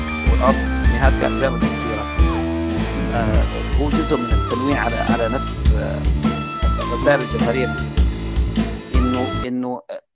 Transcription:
Already playing: D#2 D#3 A#3 D#4
0.09 D6
0.26 C2 C3 G3 C4 C6, kick
0.38 snare
0.46 A5, snare, open hi-hat
0.66 G5
0.84 D2 D3 A3 D4 A5, kick
1.03 A1 A2 E3 A3 G5, kick, open hi-hat
1.22 E5
1.42 A1 A2 E3 D5
1.61 D2 D3 A3 D4 D5, snare, open hi-hat
1.81 D5
2.19 E2 E3 B3 E4, kick, open hi-hat
2.68 snare
2.77 A1 A2 E3 A3, snare
2.96 high tom
3.15 mid tom
3.25 floor tom
3.34 A1, kick, crash
3.72 kick, ride
3.84 A1
3.91 E5, snare, ride
4.31 G2, kick, ride
4.50 C5, ride
4.70 A1 D5
4.89 ride
5.07 A1 E5, snare, ride
5.47 ride
5.57 C2
5.65 D2, kick, ride
6.04 kick, ride
6.14 D2
6.23 E5, snare, ride
6.62 A1, kick, ride
6.81 C5, ride
7.01 D3 D5
7.20 ride
7.31 D2
7.39 F5, snare, ride
7.78 D2, ride
7.97 A1, kick, ride
8.36 kick, ride
8.46 A1
8.55 snare, ride
8.94 G2 E5, kick, ride
9.13 ride
9.33 A1

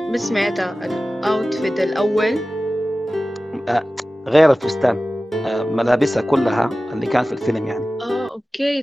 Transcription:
Already playing: F2 D3 G#3 F4
0.17 A#2 D3
0.22 G3 D4
0.42 F4
0.57 D#4
0.84 C3 D#3
0.89 G3 F4
1.26 G4
1.43 D#4
1.56 D3 C4
1.62 F#4
1.80 G4
1.98 A4
2.17 A#4
2.30 G2 D3
2.34 A#3 A4
3.07 G2 D3 A#3
3.13 G4
4.62 G2 G4 A#4
5.32 A2 F4 A4
6.01 G2 D4 G4
6.36 D4 F4
6.71 F#2 D4 F#4
7.06 D#4 G4
7.41 A2 F#4 A4
8.09 G2 D4 G4

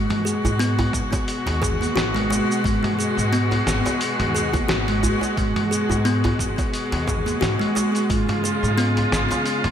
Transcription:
Already playing: B2 G#3 F#4
0.10 G#3, mid tom, open hi-hat
0.25 G#4, cabasa
0.45 G#2, djembe bass, cabasa
0.59 B3, open hi-hat, cabasa
0.78 open hi-hat, djembe tone, djembe bass
0.93 G#1, kick, mid tom, cabasa
1.12 kick, open hi-hat, djembe slap, djembe tone, cabasa
1.28 open hi-hat, cabasa
1.46 D#2, open hi-hat, djembe slap
1.62 G#4, kick, mid tom, djembe slap, cabasa
1.81 A#3, open hi-hat, cabasa
1.96 G#1 F#4, snare, open hi-hat, cabasa
2.15 G#3, open hi-hat, djembe tone
2.30 G#3, djembe slap, cabasa
2.51 cabasa
2.64 G#1 G#3, kick, open hi-hat, cabasa
2.83 G#3, mid tom, open hi-hat
2.99 G#4, cabasa
3.17 G#2, cabasa
3.33 B3, open hi-hat, cabasa
3.51 open hi-hat, djembe tone
3.66 G#1, snare, mid tom, cabasa
3.85 open hi-hat, djembe slap, djembe tone, cabasa
4.01 open hi-hat, cabasa
4.20 D#2, mid tom, open hi-hat
4.35 G#4, cabasa
4.53 A#3, kick, open hi-hat, djembe slap, djembe bass, cabasa
4.68 G#1 F#4, snare, open hi-hat, cabasa
4.88 G#3, open hi-hat
5.03 G#3, djembe bass, cabasa
5.21 djembe tone, cabasa
5.37 G#1 G#3, kick, open hi-hat, cabasa
5.56 G#3, mid tom, open hi-hat
5.71 G#4, cabasa
5.90 G#2, djembe bass, cabasa
6.05 B3, open hi-hat, cabasa
6.24 open hi-hat, djembe tone, djembe bass
6.39 G#1, kick, mid tom, cabasa
6.58 kick, open hi-hat, djembe slap, djembe tone, cabasa
6.74 open hi-hat, cabasa
6.92 D#2, open hi-hat, djembe slap
7.07 G#4, kick, mid tom, djembe slap, cabasa
7.26 A#3, open hi-hat, cabasa
7.41 G#2 F#4, snare, open hi-hat, cabasa
7.59 G#3, open hi-hat, djembe tone
7.75 G#3, djembe slap, cabasa
7.95 open hi-hat, cabasa
8.09 G#1 C#3 G#3 F4, kick, open hi-hat, cabasa
8.29 G#3, mid tom, open hi-hat
8.44 G#4, cabasa
8.63 G#2, cabasa
8.78 B3, open hi-hat, cabasa
8.97 open hi-hat, djembe tone
9.12 G#1, snare, mid tom, cabasa
9.31 open hi-hat, djembe slap, djembe tone, cabasa
9.46 open hi-hat, cabasa
9.64 D#2, mid tom, open hi-hat

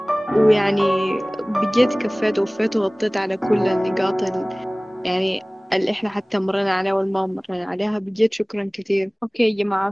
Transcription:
Already playing: F#2 E3 A3 F#4
0.08 D5 D6
0.28 E2 D3 G3
0.33 F#4
0.80 C#5 C#6
1.55 D5 D6
1.78 A2 G3 B3
1.83 D4
3.42 D2
3.51 B2
3.59 F#3
3.67 E4

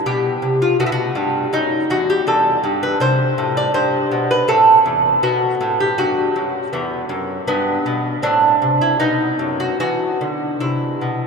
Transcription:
Already playing: G3
0.06 B2 G4
0.42 C3
0.62 F4
0.80 B2 A3 F#4
0.86 E4
0.92 F#4
1.15 G2
1.53 F#2 D#4
1.90 E2 F#4
2.10 G4
2.27 E2 G3 A4
2.64 G2
2.83 B4
3.00 C3 G3 C5
3.38 A2
3.57 D5
3.74 G2 C5
4.11 B2
4.31 B4
4.48 A2 C4 A4
4.86 E2
5.23 B2 B3 F#4
5.61 A2
5.80 G4
5.98 G2 F#4
6.36 F#2
6.73 E2 B3
7.09 F#2
7.47 G2 B3
7.86 B2
8.22 A2 C4 D4
8.62 C3
8.81 E4
9.00 B2 B3 D#4
9.39 F#2
9.60 F#4
9.80 E3 B3 F#4
10.21 D3
10.60 C3 E4
11.01 B2

